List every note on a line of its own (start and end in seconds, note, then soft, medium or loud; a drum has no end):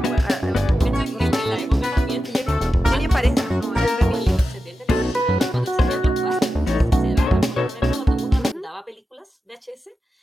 0.04 0.18 B3 medium
0.04 0.15 B3 medium
0.04 0.15 D4 medium
0.04 0.18 F#4 medium
0.04 0.15 F#4 medium
0.04 0.18 G#4 loud
0.04 0.15 G#4 medium
0.04 0.18 E5 medium
0.04 closed hi-hat medium
0.18 0.24 G#4 soft
0.18 kick medium
0.18 snare soft
0.30 0.43 C#5 medium
0.30 0.43 E5 medium
0.30 snare loud
0.30 closed hi-hat medium
0.43 0.53 F#2 medium
0.43 0.68 B4 medium
0.43 0.68 D5 medium
0.55 0.66 G1 loud
0.55 0.69 B3 medium
0.55 0.69 F#4 medium
0.55 0.69 G#4 medium
0.55 0.70 D5 medium
0.55 snare soft
0.55 closed hi-hat medium
0.69 0.79 G#1 medium
0.69 0.94 G#4 medium
0.69 0.93 B4 medium
0.69 kick loud
0.80 1.02 A1 loud
0.80 1.10 B3 loud
0.80 1.11 C#4 medium
0.80 1.11 E4 loud
0.80 1.11 G4 loud
0.80 kick loud
0.80 closed hi-hat medium
0.93 1.01 C#4 medium
0.93 1.01 C#5 medium
1.06 closed hi-hat medium
1.20 1.30 E2 medium
1.20 1.30 B3 medium
1.20 1.39 B3 medium
1.20 1.39 C#4 medium
1.20 1.39 E4 medium
1.20 1.40 G4 medium
1.20 1.30 B4 medium
1.32 1.38 A2 soft
1.32 1.52 A3 medium
1.32 1.53 A4 loud
1.32 snare loud
1.32 closed hi-hat medium
1.46 1.56 A2 medium
1.46 1.51 E4 soft
1.46 1.52 G4 soft
1.57 1.87 B3 medium
1.57 1.87 C#4 medium
1.57 1.87 E4 medium
1.57 1.87 G4 loud
1.57 closed hi-hat medium
1.72 1.82 C#2 medium
1.72 kick loud
1.72 snare soft
1.83 2.04 B3 loud
1.83 2.03 B4 loud
1.83 closed hi-hat medium
1.96 2.06 B3 medium
1.96 2.06 C#4 medium
1.96 2.06 E4 medium
1.96 2.06 G4 loud
1.96 kick medium
1.96 closed hi-hat medium
2.09 2.19 B3 loud
2.09 2.19 C#4 medium
2.09 2.19 E4 medium
2.09 2.19 G4 medium
2.09 closed hi-hat medium
2.24 snare soft
2.35 snare loud
2.35 closed hi-hat loud
2.47 2.58 D2 medium
2.47 2.68 A3 medium
2.47 2.67 A4 loud
2.47 closed hi-hat medium
2.60 2.72 E1 loud
2.60 2.66 E4 soft
2.60 2.66 G4 soft
2.60 snare soft
2.60 closed hi-hat medium
2.74 2.84 F1 loud
2.74 kick medium
2.84 3.07 F#1 loud
2.84 2.93 A#3 loud
2.84 3.14 A#3 loud
2.84 3.14 C#4 medium
2.84 3.14 E4 medium
2.84 3.14 A4 loud
2.84 2.93 A#4 loud
2.84 kick medium
2.84 closed hi-hat medium
3.10 3.18 F#3 medium
3.10 3.18 F#4 medium
3.10 kick medium
3.10 closed hi-hat medium
3.23 3.35 C#2 medium
3.23 3.43 A#3 medium
3.23 3.43 C#4 medium
3.23 3.43 E4 medium
3.23 3.43 A4 medium
3.23 kick medium
3.37 3.42 F#2 medium
3.37 3.47 A3 medium
3.37 3.48 A4 medium
3.37 snare loud
3.37 closed hi-hat medium
3.50 3.60 F#2 loud
3.50 3.57 F#3 medium
3.50 3.57 F#4 medium
3.62 3.91 A#3 medium
3.62 3.91 C#4 medium
3.62 3.92 E4 medium
3.62 3.92 A4 loud
3.62 closed hi-hat medium
3.76 3.86 A#1 medium
3.76 4.11 A#3 loud
3.76 4.11 A#4 loud
3.76 snare soft
3.88 closed hi-hat medium
4.01 4.11 F#2 loud
4.01 4.10 A#3 loud
4.01 4.10 C#4 medium
4.01 4.10 E4 medium
4.01 4.10 A4 loud
4.01 kick medium
4.01 closed hi-hat medium
4.13 4.23 A#3 medium
4.13 4.23 C#4 medium
4.13 4.23 E4 medium
4.13 4.23 A4 medium
4.13 open hi-hat medium
4.27 4.36 F#2 medium
4.27 4.32 E4 soft
4.27 kick medium
4.27 snare soft
4.39 kick loud
4.39 crash medium
4.89 5.11 B1 loud
4.89 5.18 A3 loud
4.89 5.09 B3 medium
4.89 5.18 C#4 medium
4.89 5.10 D#4 medium
4.89 5.19 D#4 medium
4.89 5.19 F#4 loud
4.89 5.10 A4 medium
4.89 5.02 A4 loud
4.89 5.10 C#5 medium
4.89 kick loud
4.89 crash loud
5.15 5.38 B4 loud
5.15 closed hi-hat medium
5.28 5.38 F#2 medium
5.28 5.47 A3 medium
5.28 5.47 C#4 medium
5.28 5.47 D#4 medium
5.28 5.47 F#4 medium
5.40 5.46 B2 soft
5.40 5.52 F#4 medium
5.40 snare loud
5.40 closed hi-hat medium
5.53 5.64 B2 loud
5.53 5.59 D#4 soft
5.53 5.59 F#4 soft
5.66 6.38 F#4 loud
5.66 closed hi-hat medium
5.79 5.89 B1 loud
5.79 5.98 A3 medium
5.79 6.00 B3 medium
5.79 5.98 C#4 medium
5.79 5.98 D#4 medium
5.79 5.99 D#4 medium
5.79 5.98 F#4 loud
5.79 5.99 A4 medium
5.79 5.98 C#5 medium
5.79 kick loud
5.79 snare soft
5.91 closed hi-hat medium
6.04 6.33 A3 medium
6.04 6.33 C#4 medium
6.04 6.33 D#4 medium
6.04 6.33 F#4 loud
6.04 kick loud
6.16 closed hi-hat medium
6.30 snare soft
6.41 6.70 A3 medium
6.41 6.70 C#4 medium
6.41 6.70 D#4 medium
6.41 6.71 F#4 medium
6.41 snare loud
6.41 closed hi-hat loud
6.55 6.65 D2 medium
6.67 6.78 A1 loud
6.67 6.80 B3 medium
6.67 6.81 D#4 loud
6.67 6.81 A4 medium
6.67 6.81 C#5 medium
6.67 snare soft
6.67 closed hi-hat medium
6.80 6.90 A#1 medium
6.80 6.86 D#4 soft
6.80 6.86 F#4 soft
6.80 kick medium
6.92 7.14 B1 loud
6.92 7.21 A3 loud
6.92 7.21 C#4 loud
6.92 7.21 D#4 loud
6.92 7.22 F#4 loud
6.92 kick loud
6.92 closed hi-hat medium
7.17 7.38 B3 medium
7.17 7.38 D#4 medium
7.17 7.38 A4 medium
7.17 7.39 C#5 medium
7.17 kick loud
7.17 closed hi-hat medium
7.31 7.41 F#2 loud
7.31 7.50 A3 medium
7.31 7.50 C#4 medium
7.31 7.50 D#4 medium
7.31 7.50 F#4 loud
7.31 kick medium
7.43 7.49 B2 medium
7.43 snare loud
7.43 closed hi-hat medium
7.56 7.67 B2 loud
7.56 7.69 B3 medium
7.56 7.69 D#4 medium
7.56 7.69 A4 medium
7.56 7.68 C#5 medium
7.69 closed hi-hat medium
7.82 7.92 B1 loud
7.82 8.01 A3 medium
7.82 7.92 B3 medium
7.82 8.01 C#4 medium
7.82 8.01 D#4 medium
7.82 7.92 D#4 medium
7.82 8.01 F#4 loud
7.82 7.92 A4 medium
7.82 7.91 C#5 medium
7.82 snare soft
7.93 closed hi-hat medium
8.07 8.36 A3 loud
8.07 8.36 C#4 medium
8.07 8.36 D#4 loud
8.07 8.36 F#4 loud
8.07 kick loud
8.19 closed hi-hat medium
8.32 kick loud
8.32 snare soft
8.45 8.52 A3 medium
8.45 8.52 C#4 medium
8.45 8.52 D#4 medium
8.45 8.52 F#4 medium
8.45 snare loud
8.45 closed hi-hat loud